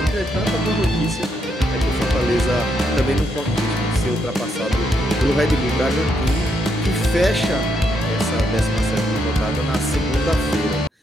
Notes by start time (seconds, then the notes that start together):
0.07 D5, kick, crash
0.27 crash
0.34 A1 A2 E3
0.43 A1 A2 E3 A3 E5, crash
0.47 snare
0.65 A5, crash
0.83 A1 A2 E3, kick, crash
0.87 A5
0.93 A1 A2 E3
1.04 crash
1.23 snare, crash
1.43 C5, crash
1.60 C2 C3 G3 C4 A4, kick, crash
1.80 A1 A2 E3, kick, crash
1.90 C2 C3 G3
1.99 A1 A2 E3 C5, snare, crash
2.09 D2 D3 A3, kick
2.19 C2 C3 G3 C5, crash
2.28 A1 A2 E3
2.38 E2 E3 B3, kick, crash
2.47 A1 A2 E3
2.57 C2 C3 G3 C4, crash
2.78 D2 D3 A3 D4, snare, crash
2.96 G1 G2 D3 G3, kick, crash
3.18 kick, crash
3.38 crash
3.46 A1 A2 E3
3.55 A1 A2 E3 A3, snare, crash
3.76 crash
3.94 A1 A2 E3, kick, crash
4.04 A1 A2 E3
4.16 crash
4.35 snare, crash
4.54 C5, crash
4.71 C2 C3 G3 C4 A4, kick, crash
4.91 A1 A2 E3, kick, crash
5.00 C2 C3 G3
5.10 A1 A2 E3 C5, snare, crash
5.20 D2 D3 A3, kick
5.30 C2 C3 G3 A4, crash
5.39 A1 A2 E3
5.50 E2 E3 B3, kick, crash
5.60 A1 A2 E3
5.69 C2 C3 G3 C4, crash
5.89 D2 D3 A3 D4, snare
6.07 G1 G2 D3 G3, floor tom
6.26 A1 A2 E3 A3, kick, crash
6.46 A1, crash
6.66 A1, snare, crash
6.84 A1 A4, kick, crash
6.95 snare
7.02 A1 A2 E3 C5, kick, crash
7.06 A3
7.24 A1, kick, crash
7.40 A1 E5, snare, crash
7.62 A1 A2 E3 A3, crash
7.76 E5
7.80 A1 A2 E3 A3, kick, crash
7.96 D5
8.01 A1, crash
8.20 E2, snare, crash
8.39 A1, kick, crash
8.55 A2 C5, crash
8.59 A1 E3 A3, kick
8.76 A1 C5, kick, snare, crash
8.97 A1, snare, crash
9.15 D2 D3 A3 D4, crash
9.35 D2, kick, crash
9.55 D2, crash
9.74 D2, snare, crash
9.93 D2 D3 A3 D4 A4, kick, crash
10.14 D2 C5, kick, crash
10.32 D2, kick, crash
10.52 D2 D3 A3 D4 D5, snare, crash
10.70 D2 D3 A3 D4, crash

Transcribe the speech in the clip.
Entretanto, a boa notícia é que o Fortaleza também não corre risco de ser ultrapassado pelo Red Bull Bragantino, que fecha essa 17 rodada na segunda-feira,